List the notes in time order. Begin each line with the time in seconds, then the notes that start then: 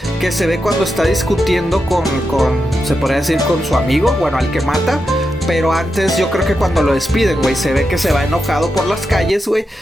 Already playing: G3 A3 B4
0.04 A1 A2 C#3 G3 C#4 E4 G4 A4, shaker
0.38 shaker
0.71 A2 G3 C#4 E4 A4 C#5, snare, shaker
1.04 A1 C#4 E4 A4 B4, kick, shaker
1.37 G3 C#4 E4 A4, kick, shaker
1.71 E1 C#4 E4 A4, kick, shaker
1.91 shaker
2.05 G4, snare, shaker
2.38 C#2 C#4 E4 A4, kick, shaker
2.72 D2 D3 F3 D4 F4 A4, kick, shaker
3.06 shaker
3.24 shaker
3.33 E5
3.39 D3 D4 F4 A4 D5, snare, shaker
3.72 D2 D4 F4 A4 E5, kick, shaker
4.06 D3 D4 F4 A4 D5, kick, shaker
4.40 D2 D4 F4 A4, kick, shaker
4.60 shaker
4.74 F2 A4, snare, shaker
5.07 D2 D4 F4 A4 C5, shaker
5.41 E2 E3 G3 C4 E4 G4 A4, shaker
5.75 shaker
5.93 shaker
6.07 E2 E3 G3 C4 G4 A4 E5, snare, shaker
6.41 E2 G3 C4 G4 A4 D5, kick, shaker
6.61 kick
6.75 G3 C4 G4 A4 C5, kick, shaker
7.09 B1 G3 C4 G4 A4, kick, shaker
7.36 A4
7.43 G4, snare, shaker
7.76 F1 G3 C4 G4 A4 B4, kick, shaker
8.09 G1 D3 G3 B3 D4 A4, kick, shaker
8.43 shaker
8.62 shaker
8.76 G3 B3 D4 A4 D5, snare, shaker
9.10 G1 B3 D4 A4 E5, kick, shaker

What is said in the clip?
que se ve cuando está discutiendo con, con, se podría decir, con su amigo, bueno, al que mata, pero antes yo creo que cuando lo despiden, güey, se ve que se va enojado por las calles, güey,